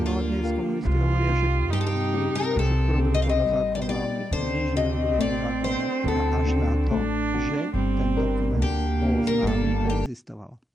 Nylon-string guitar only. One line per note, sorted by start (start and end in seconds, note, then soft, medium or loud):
0.00 0.83 D3 medium
0.00 0.26 F4 soft
0.00 0.27 G4 soft
0.00 0.27 A#4 soft
0.43 0.77 F4 soft
0.43 0.77 G4 soft
0.43 0.77 A#4 soft
0.84 1.67 C3 medium
1.29 1.97 C4 soft
1.29 1.97 D#4 soft
1.29 1.98 G4 soft
1.71 2.55 G3 medium
2.13 2.83 C4 soft
2.13 2.83 D#4 soft
2.13 2.83 G4 medium
2.56 3.41 C3 medium
2.98 3.69 C4 soft
2.98 3.69 D#4 soft
2.98 3.70 G4 soft
3.45 4.29 G3 medium
3.88 4.23 C4 soft
3.88 4.22 D#4 soft
3.88 4.23 G4 soft
4.32 5.16 D3 medium
4.76 5.45 C4 soft
4.76 5.45 D4 soft
4.76 5.45 F#4 soft
5.18 6.02 A3 medium
5.61 6.30 C4 soft
5.61 6.31 D4 soft
5.61 6.31 F#4 soft
6.05 6.88 D3 medium
6.46 7.15 C4 soft
6.46 7.15 D4 soft
6.46 7.15 F#4 medium
6.91 7.73 A3 medium
7.33 7.67 C4 soft
7.33 7.67 D4 soft
7.33 7.67 F#4 medium
7.74 8.57 G3 medium
8.16 8.84 D4 soft
8.16 8.84 G4 soft
8.16 8.85 A#4 medium
8.59 9.41 D3 medium
9.01 9.69 A#3 soft
9.01 9.69 D4 soft
9.01 9.69 G4 soft
9.43 10.06 G3 medium
9.84 10.06 D4 soft
9.84 10.06 G4 soft
9.84 10.06 A#4 soft